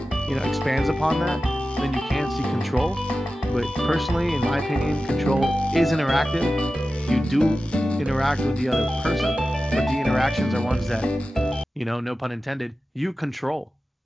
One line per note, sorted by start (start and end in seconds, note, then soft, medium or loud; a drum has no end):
0.00 0.10 G1 medium
0.11 0.65 G1 medium
0.11 0.29 D5 medium
0.11 bombo low medium
0.11 bombo rim medium
0.11 high timbale medium
0.11 long guiro medium
0.29 0.44 B4 medium
0.43 0.56 B3 medium
0.43 0.56 D4 medium
0.43 0.56 G4 medium
0.43 0.79 A4 medium
0.43 bombo rim medium
0.43 high conga medium
0.43 high timbale medium
0.43 short guiro medium
0.61 bombo rim medium
0.61 high timbale medium
0.61 short guiro medium
0.77 1.04 G1 medium
0.77 0.89 B3 medium
0.77 0.89 D4 medium
0.77 0.90 G4 medium
0.77 1.10 G4 medium
0.77 bombo low medium
0.77 bombo rim medium
0.77 high timbale medium
0.77 long guiro medium
1.10 1.38 D2 medium
1.10 1.34 B3 medium
1.10 1.34 D4 medium
1.10 1.34 F#4 medium
1.10 1.28 B4 medium
1.10 bombo rim medium
1.10 high conga medium
1.10 high timbale medium
1.10 low timbale medium
1.10 short guiro medium
1.27 1.33 A4 medium
1.27 bombo rim medium
1.27 high timbale medium
1.27 short guiro medium
1.43 1.97 C2 medium
1.43 1.79 G4 medium
1.43 bombo low medium
1.43 bombo rim medium
1.43 high timbale medium
1.43 long guiro medium
1.77 1.89 C4 medium
1.77 1.89 E4 medium
1.77 1.84 F#4 medium
1.77 1.89 G4 medium
1.77 bombo rim medium
1.77 high conga medium
1.77 high timbale medium
1.77 short guiro medium
1.94 2.01 G4 medium
1.94 bombo rim medium
1.94 high timbale medium
1.94 short guiro medium
2.02 2.08 A4 medium
2.10 2.37 C2 medium
2.10 2.22 C4 medium
2.10 2.23 E4 medium
2.10 2.23 F#4 medium
2.10 2.59 G4 medium
2.10 bombo low medium
2.10 bombo rim medium
2.10 high timbale medium
2.10 long guiro medium
2.27 high conga medium
2.43 2.70 G2 medium
2.43 2.67 C4 medium
2.43 2.67 E4 medium
2.43 2.68 A4 medium
2.43 bombo rim medium
2.43 high conga medium
2.43 high timbale medium
2.43 low timbale medium
2.43 short guiro medium
2.60 bombo rim medium
2.60 high timbale medium
2.60 short guiro medium
2.76 3.30 G1 medium
2.76 2.85 B4 medium
2.76 bombo low medium
2.76 bombo rim medium
2.76 high timbale medium
2.76 long guiro medium
2.97 3.13 B4 medium
3.10 3.22 B3 medium
3.10 3.22 D4 medium
3.10 3.22 G4 medium
3.10 3.30 A4 medium
3.10 bombo rim medium
3.10 high conga medium
3.10 high timbale medium
3.10 short guiro medium
3.26 bombo rim medium
3.26 high timbale medium
3.26 short guiro medium
3.30 3.62 G4 medium
3.43 3.69 G1 medium
3.43 3.55 B3 medium
3.43 3.55 D4 medium
3.43 3.55 G4 medium
3.43 bombo low medium
3.43 bombo rim medium
3.43 high timbale medium
3.43 long guiro medium
3.63 3.78 B4 medium
3.76 4.03 D2 medium
3.76 4.00 B3 medium
3.76 4.00 D4 medium
3.76 4.00 G4 medium
3.76 3.93 D5 medium
3.76 bombo rim medium
3.76 high conga medium
3.76 high timbale medium
3.76 short guiro medium
3.92 4.12 B4 medium
3.92 bombo rim medium
3.92 high timbale medium
3.92 short guiro medium
4.09 4.62 G1 medium
4.09 4.27 A4 medium
4.09 bombo low medium
4.09 bombo rim medium
4.09 high timbale medium
4.09 long guiro medium
4.29 4.43 B4 medium
4.42 4.54 B3 medium
4.42 4.54 D4 medium
4.42 4.55 F#4 medium
4.42 4.50 G4 medium
4.42 bombo rim medium
4.42 high conga medium
4.42 high timbale medium
4.42 short guiro medium
4.58 5.07 G4 medium
4.58 bombo rim medium
4.58 high timbale medium
4.58 short guiro medium
4.70 high timbale medium
4.75 5.02 G1 medium
4.75 4.87 B3 medium
4.75 4.88 D4 soft
4.75 4.88 G4 medium
4.75 bombo low medium
4.75 bombo rim medium
4.75 high conga medium
4.75 long guiro medium
4.81 high timbale medium
4.92 low timbale medium
5.09 5.36 D2 medium
5.09 5.32 B3 medium
5.09 5.32 D4 medium
5.09 5.32 G4 medium
5.09 bombo rim medium
5.09 low conga medium
5.09 short guiro medium
5.15 low timbale medium
5.25 bombo rim medium
5.25 low conga medium
5.25 short guiro medium
5.37 low timbale medium
5.41 5.95 G1 medium
5.41 5.74 G5 loud
5.41 cowbell loud
5.41 long guiro medium
5.75 5.87 B3 medium
5.75 5.87 D4 medium
5.75 5.87 G4 medium
5.75 5.94 E5 medium
5.75 high conga medium
5.75 short guiro medium
5.91 6.09 D5 medium
5.91 short guiro medium
6.08 6.35 D2 medium
6.08 6.20 B3 medium
6.08 6.20 D4 medium
6.08 6.20 G4 medium
6.08 6.25 E5 medium
6.08 cowbell medium
6.08 high conga soft
6.08 long guiro medium
6.25 6.41 D5 medium
6.41 6.68 B1 medium
6.41 6.65 B3 medium
6.41 6.65 D4 medium
6.41 6.65 G4 medium
6.41 6.58 B4 loud
6.41 high conga medium
6.41 low timbale medium
6.41 short guiro medium
6.58 6.74 D5 medium
6.58 short guiro medium
6.74 7.28 D2 medium
6.74 6.91 B4 medium
6.74 cowbell loud
6.74 high conga soft
6.74 long guiro medium
6.91 7.07 A4 medium
7.07 7.19 A3 medium
7.07 7.20 D4 medium
7.07 8.04 F#4 medium
7.07 7.20 F#4 medium
7.07 high conga medium
7.07 short guiro medium
7.24 low conga medium
7.24 short guiro medium
7.40 7.67 A1 loud
7.40 7.52 A3 medium
7.40 7.52 D4 medium
7.40 7.52 E4 medium
7.40 cowbell medium
7.40 high conga soft
7.40 long guiro medium
7.73 8.00 F#2 medium
7.73 7.96 A3 medium
7.73 7.96 D4 medium
7.73 7.97 F#4 medium
7.73 high conga medium
7.73 low conga medium
7.73 low timbale medium
7.73 short guiro medium
7.90 short guiro medium
8.06 8.60 G1 medium
8.06 cowbell loud
8.06 high conga soft
8.06 long guiro medium
8.38 8.50 B3 medium
8.38 8.51 D4 medium
8.38 8.51 G4 medium
8.38 high conga medium
8.38 short guiro medium
8.56 short guiro medium
8.71 8.99 D2 medium
8.71 8.84 B3 medium
8.71 8.84 D4 medium
8.71 8.84 G4 medium
8.71 8.88 E5 medium
8.71 cowbell medium
8.71 high conga soft
8.71 long guiro medium
8.88 9.05 G5 medium
9.05 9.32 B1 medium
9.05 9.28 B3 medium
9.05 9.29 D4 medium
9.05 9.29 G4 medium
9.05 9.22 D5 medium
9.05 high conga medium
9.05 low timbale medium
9.05 short guiro medium
9.20 9.37 E5 medium
9.20 short guiro medium
9.38 9.92 D2 medium
9.38 9.55 A5 medium
9.38 cowbell loud
9.38 high conga soft
9.38 long guiro medium
9.54 9.71 D5 medium
9.72 9.83 A3 medium
9.72 9.84 D4 medium
9.72 9.84 F#4 medium
9.72 9.88 E5 loud
9.72 high conga medium
9.72 short guiro medium
9.87 10.04 A5 medium
9.87 short guiro medium
10.05 10.32 A1 loud
10.05 10.17 A3 medium
10.05 10.17 D4 medium
10.05 10.17 F#4 medium
10.05 10.19 D5 medium
10.05 cowbell medium
10.05 high conga soft
10.05 long guiro medium
10.20 11.17 D5 medium
10.37 10.64 F#2 medium
10.37 10.61 A3 medium
10.37 10.61 D4 medium
10.37 10.61 A4 medium
10.37 high conga medium
10.37 low conga medium
10.37 short guiro medium
10.55 short guiro medium
10.71 11.24 G1 medium
10.71 bombo low medium
10.71 cowbell loud
10.71 high conga soft
10.71 long guiro medium
11.02 11.15 B3 medium
11.02 11.15 D4 medium
11.02 11.15 G4 medium
11.02 bombo rim medium
11.02 high conga medium
11.02 short guiro medium
11.20 short guiro medium
11.35 11.63 D2 medium
11.35 11.48 B3 medium
11.35 11.48 D4 medium
11.35 11.48 G4 medium
11.35 11.52 E5 medium
11.35 bombo low medium
11.35 cowbell medium
11.35 high conga soft
11.35 long guiro medium
11.52 11.63 G5 medium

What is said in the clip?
you know expands upon that, then you can see control. But personally, in my opinion, control is interactive. You do interact with the other person, but the interactions are ones that you know, no pun intended, you control.